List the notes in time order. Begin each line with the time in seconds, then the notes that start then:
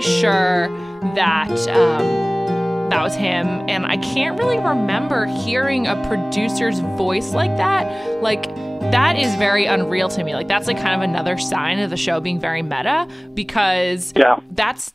Already playing: F4 C5
0.04 F3 A#4
0.32 G#4
0.55 F4
0.79 G#4
1.02 G3
1.26 G#3
1.49 A#2 F4
1.75 A#4
1.99 F3 G4
2.24 D4
2.47 F3 F4
2.94 C3 D#4
3.20 C4
3.43 G3 C4
3.69 C4
3.93 G3
4.18 D#4
4.41 C3 C4 D#4 G4
4.66 C4
4.90 G3 D#4
5.14 G4
5.38 G2
5.63 C4
5.85 C3 C4 D#4 G4
6.10 C4
6.35 G3 D#4
6.59 G4
6.83 G2
7.07 C4
7.31 G#2 C4 D#4 G4
7.56 C4
7.80 G#3 D#4
8.05 A#4
8.30 D#3
8.56 C4
8.80 G#2 C4 D#4 G4
9.08 A#3
9.23 C4
9.38 G#3 D#4
9.68 A#4
9.98 D#3
10.32 C4
10.65 C3 G3
10.69 C4 D#4 G4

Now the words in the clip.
sure that um, that was him. And I can't really remember hearing a producer's voice like that. Like, that is very unreal to me. Like, that's like kind of another sign of the show being very meta because Yeah. that's